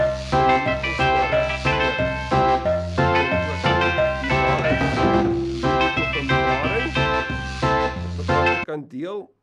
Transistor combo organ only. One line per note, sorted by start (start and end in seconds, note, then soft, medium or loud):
0.32 0.56 C4 medium
0.32 0.56 E4 medium
0.32 0.56 G4 loud
0.98 1.22 C4 medium
0.98 1.22 E4 medium
0.98 1.22 G4 medium
1.65 1.88 C4 medium
1.65 1.88 E4 medium
1.65 1.89 A4 medium
2.31 2.55 C4 medium
2.31 2.55 E4 medium
2.31 2.55 G4 loud
2.98 3.21 C4 medium
2.98 3.21 F4 medium
2.98 3.21 A4 loud
3.64 3.87 C4 medium
3.64 3.87 F4 medium
3.64 3.88 A4 medium
4.30 4.54 C4 medium
4.30 4.54 E4 medium
4.30 4.54 G4 medium
4.96 5.20 C4 medium
4.96 5.20 E4 medium
4.96 5.20 G4 medium
5.63 5.87 C4 medium
5.63 5.87 E4 medium
5.63 5.87 G4 medium
6.30 6.53 C4 medium
6.30 6.53 E4 medium
6.30 6.54 G4 medium
6.96 7.19 C4 medium
6.96 7.20 E4 medium
6.96 7.20 A4 medium
7.62 7.86 C4 medium
7.62 7.86 E4 medium
7.62 7.86 A4 medium
8.28 8.52 C4 medium
8.28 8.52 F4 medium
8.28 8.53 A4 loud